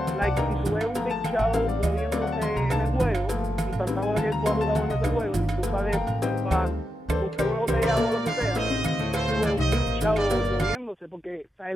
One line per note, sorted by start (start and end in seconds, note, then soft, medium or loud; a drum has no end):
0.00 0.17 D2 medium
0.00 0.20 F#3 medium
0.00 0.20 A3 medium
0.00 0.21 C4 medium
0.00 0.21 C5 medium
0.00 0.21 F#5 medium
0.00 0.21 A5 medium
0.00 0.20 C6 loud
0.07 cowbell medium
0.07 high conga loud
0.07 low agogo medium
0.07 maracas medium
0.22 0.63 C2 loud
0.22 0.37 D5 medium
0.22 0.37 F#5 medium
0.22 0.37 A5 medium
0.22 0.37 D6 loud
0.22 maracas soft
0.36 0.79 D#3 medium
0.36 0.79 A#3 medium
0.36 0.79 D4 medium
0.36 0.46 A#4 medium
0.36 0.46 D#5 medium
0.36 0.47 G5 medium
0.36 0.46 A#5 loud
0.36 cowbell loud
0.36 high conga soft
0.36 low conga medium
0.36 low agogo loud
0.36 claves medium
0.36 maracas medium
0.51 high conga soft
0.51 maracas soft
0.65 1.34 G1 medium
0.65 cowbell medium
0.65 high conga medium
0.65 low timbale medium
0.65 low agogo medium
0.65 maracas medium
0.80 cowbell medium
0.80 low agogo loud
0.80 claves medium
0.80 maracas soft
0.95 1.51 F3 medium
0.95 1.52 A3 medium
0.95 1.52 A#3 medium
0.95 1.10 A#5 medium
0.95 cowbell loud
0.95 high conga soft
0.95 low agogo medium
0.95 maracas medium
1.10 1.25 A5 loud
1.10 high conga soft
1.10 maracas soft
1.24 1.39 G5 medium
1.24 cowbell medium
1.24 high conga loud
1.24 low agogo loud
1.24 claves medium
1.24 maracas medium
1.39 1.80 A1 loud
1.39 1.53 F#5 medium
1.39 high conga soft
1.39 low agogo medium
1.39 maracas soft
1.53 1.73 D#3 medium
1.53 1.73 G3 medium
1.53 1.74 C4 medium
1.53 1.68 F5 medium
1.53 cowbell loud
1.53 high conga soft
1.53 maracas medium
1.68 1.83 D5 medium
1.68 high conga soft
1.68 maracas soft
1.82 2.51 D2 loud
1.82 1.97 D#5 medium
1.82 cowbell medium
1.82 high conga medium
1.82 low timbale medium
1.82 low agogo medium
1.82 claves medium
1.82 maracas medium
1.97 2.12 C#5 medium
1.97 maracas soft
2.11 2.68 F#3 medium
2.11 2.68 A3 medium
2.11 2.68 C4 medium
2.11 2.22 D5 medium
2.11 cowbell loud
2.11 high conga soft
2.11 low agogo loud
2.11 claves medium
2.11 maracas medium
2.22 2.32 F#5 medium
2.27 high conga soft
2.27 low agogo medium
2.27 maracas soft
2.32 2.42 A5 medium
2.41 2.56 C6 loud
2.41 cowbell medium
2.41 high conga loud
2.41 low agogo medium
2.41 maracas medium
2.56 2.97 C2 loud
2.56 2.71 A#5 medium
2.56 maracas soft
2.70 3.13 D#3 medium
2.70 3.13 A#3 soft
2.70 3.13 D4 medium
2.70 2.80 A5 loud
2.70 cowbell loud
2.70 high conga soft
2.70 low conga medium
2.70 low agogo loud
2.70 claves medium
2.70 maracas medium
2.85 high conga soft
2.85 maracas soft
2.99 3.68 G1 medium
2.99 cowbell medium
2.99 high conga medium
2.99 low timbale medium
2.99 low agogo medium
2.99 maracas medium
3.15 cowbell medium
3.15 low agogo loud
3.15 claves medium
3.15 maracas soft
3.29 3.85 F3 medium
3.29 3.85 A3 medium
3.29 3.85 A#3 medium
3.29 cowbell loud
3.29 high conga soft
3.29 low agogo medium
3.29 maracas medium
3.44 high conga soft
3.44 maracas soft
3.58 cowbell medium
3.58 high conga loud
3.58 low agogo loud
3.58 claves medium
3.58 maracas medium
3.73 4.14 A1 loud
3.73 high conga soft
3.73 low agogo loud
3.73 maracas soft
3.87 4.43 D#3 medium
3.87 4.44 G3 medium
3.87 4.44 C4 medium
3.87 cowbell loud
3.87 high conga soft
3.87 maracas medium
4.02 4.17 G#5 medium
4.02 high conga soft
4.02 maracas soft
4.16 4.85 D2 loud
4.16 4.32 A5 medium
4.16 cowbell medium
4.16 high conga medium
4.16 low timbale medium
4.16 low agogo loud
4.16 claves medium
4.16 maracas medium
4.32 4.46 A#5 loud
4.32 high conga soft
4.32 maracas soft
4.46 4.88 F#3 medium
4.46 4.88 A3 medium
4.46 4.89 C4 medium
4.46 4.61 C6 loud
4.46 cowbell loud
4.46 high conga soft
4.46 low agogo loud
4.46 claves medium
4.46 maracas medium
4.61 4.75 A5 loud
4.61 high conga soft
4.61 low agogo medium
4.61 maracas soft
4.75 4.90 F#5 medium
4.75 cowbell medium
4.75 high conga loud
4.75 low agogo medium
4.75 maracas medium
4.90 5.17 C2 loud
4.90 5.31 D#5 loud
4.90 maracas soft
5.04 5.60 D#3 medium
5.04 5.60 A#3 medium
5.04 5.61 D4 medium
5.04 cowbell loud
5.04 high conga soft
5.04 low conga medium
5.04 low agogo loud
5.04 claves medium
5.04 maracas medium
5.19 5.33 A1 medium
5.19 high conga soft
5.19 maracas soft
5.34 6.02 G1 loud
5.34 cowbell medium
5.34 high conga medium
5.34 low timbale medium
5.34 low agogo medium
5.34 maracas medium
5.49 cowbell medium
5.49 low agogo loud
5.49 claves medium
5.49 maracas soft
5.63 6.19 F3 medium
5.63 6.19 A3 medium
5.63 6.19 A#3 medium
5.63 cowbell loud
5.63 high conga soft
5.63 low agogo medium
5.63 maracas medium
5.78 high conga soft
5.78 maracas soft
5.88 5.91 A5 medium
5.92 6.20 A#4 medium
5.92 6.20 F5 medium
5.92 6.20 G5 medium
5.92 6.20 A#5 medium
5.92 cowbell medium
5.92 high conga loud
5.92 low agogo loud
5.92 claves medium
5.92 maracas medium
6.07 6.48 A1 loud
6.07 high conga soft
6.07 low agogo medium
6.07 maracas soft
6.21 6.77 D#3 medium
6.21 6.78 G3 medium
6.21 6.78 C4 medium
6.21 6.49 G4 medium
6.21 6.50 C5 medium
6.21 6.50 D#5 medium
6.21 6.49 G5 medium
6.21 cowbell loud
6.21 high conga soft
6.21 maracas medium
6.37 high conga soft
6.37 maracas soft
6.50 6.78 D2 loud
6.50 6.66 A4 medium
6.50 6.66 C5 medium
6.50 6.66 D#5 medium
6.50 6.66 A5 medium
6.50 cowbell medium
6.50 high conga loud
6.50 low agogo loud
6.50 claves medium
6.50 maracas medium
6.66 maracas soft
7.09 7.20 D2 loud
7.09 7.19 A4 loud
7.09 7.19 C5 medium
7.09 7.19 D5 medium
7.09 cowbell medium
7.09 high conga loud
7.09 high timbale loud
7.09 claves medium
7.09 maracas loud
7.38 7.49 C2 medium
7.38 7.48 G4 loud
7.38 7.48 A#4 loud
7.38 7.48 C5 loud
7.38 cowbell loud
7.38 high conga loud
7.38 high timbale loud
7.38 claves loud
7.38 maracas loud
7.67 7.79 C2 loud
7.67 7.78 G4 medium
7.67 7.78 A#4 medium
7.67 7.78 C5 medium
7.67 cowbell loud
7.67 high conga loud
7.67 high timbale loud
7.67 claves loud
7.67 maracas loud
7.82 7.94 C2 medium
7.82 7.92 G4 medium
7.82 7.92 A#4 loud
7.82 8.24 A#4 medium
7.82 7.92 C5 loud
7.82 8.24 D5 loud
7.82 cowbell loud
7.82 high conga medium
7.82 high timbale loud
7.82 claves loud
7.82 maracas loud
7.97 8.21 A#2 medium
7.97 8.21 A#3 loud
7.97 8.21 A#4 medium
7.97 cowbell loud
7.97 low agogo medium
7.97 maracas medium
8.11 high conga soft
8.11 maracas soft
8.26 8.50 D3 medium
8.26 8.50 D4 medium
8.26 8.50 F4 medium
8.26 8.54 D5 loud
8.26 8.54 F5 loud
8.26 cowbell medium
8.26 high conga loud
8.26 low agogo loud
8.26 claves medium
8.26 maracas medium
8.41 8.82 A1 loud
8.41 high conga soft
8.41 low agogo loud
8.41 maracas soft
8.55 8.68 A2 medium
8.55 8.68 A3 medium
8.55 8.68 A4 medium
8.55 8.84 C5 medium
8.55 8.84 D#5 loud
8.55 cowbell loud
8.55 high conga soft
8.55 maracas medium
8.70 8.94 C3 medium
8.70 8.94 C4 medium
8.70 8.95 D#4 medium
8.70 high conga soft
8.70 maracas soft
8.84 9.52 D2 loud
8.84 9.12 C5 medium
8.84 9.12 D#5 loud
8.84 cowbell medium
8.84 high conga medium
8.84 low agogo loud
8.84 claves medium
8.84 maracas medium
8.99 9.23 A2 loud
8.99 9.24 A3 loud
8.99 9.24 A4 loud
8.99 high conga soft
8.99 maracas soft
9.13 9.42 A4 medium
9.13 9.41 C5 loud
9.13 cowbell loud
9.13 high conga soft
9.13 low agogo loud
9.13 claves medium
9.13 maracas medium
9.28 9.52 A2 medium
9.28 9.53 A3 medium
9.28 9.53 A4 loud
9.28 high conga soft
9.28 low agogo medium
9.28 maracas soft
9.43 9.51 A4 medium
9.43 9.51 D5 loud
9.43 cowbell medium
9.43 high conga loud
9.43 low agogo medium
9.43 maracas medium
9.57 9.85 C2 loud
9.57 9.70 D#3 medium
9.57 9.70 D#4 medium
9.57 9.70 G4 medium
9.57 10.00 C5 medium
9.57 9.99 D#5 loud
9.57 maracas soft
9.72 9.96 A#2 medium
9.72 9.97 A#3 loud
9.72 9.97 A#4 medium
9.72 cowbell loud
9.72 high conga soft
9.72 low conga medium
9.72 low agogo loud
9.72 claves medium
9.72 maracas medium
9.86 10.00 A1 medium
9.86 high conga soft
9.86 maracas soft
10.01 10.69 G1 loud
10.01 10.25 D#3 medium
10.01 10.25 D#4 medium
10.01 10.26 G4 medium
10.01 cowbell medium
10.01 high conga medium
10.01 low agogo medium
10.01 maracas medium
10.16 10.58 A#4 medium
10.16 10.57 D5 loud
10.16 cowbell medium
10.16 low agogo loud
10.16 claves medium
10.16 maracas soft
10.30 10.55 A#2 medium
10.30 10.55 A#3 loud
10.30 10.55 A#4 medium
10.30 cowbell loud
10.30 high conga soft
10.30 low agogo loud
10.30 maracas medium
10.45 high conga soft
10.45 maracas soft
10.60 10.75 D3 medium
10.60 10.75 D4 medium
10.60 10.75 F4 medium
10.60 10.75 D5 medium
10.60 10.75 F5 loud
10.60 cowbell medium
10.60 high conga loud
10.60 low agogo loud
10.60 claves medium
10.60 maracas medium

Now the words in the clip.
Like, si tú ves un Big Show moviéndose en el juego y tanta hora que tú has jugado en ese juego y tú sales para buscar una botella de agua o lo que sea, tú ves un Big Show moviéndose porque ¿sabes?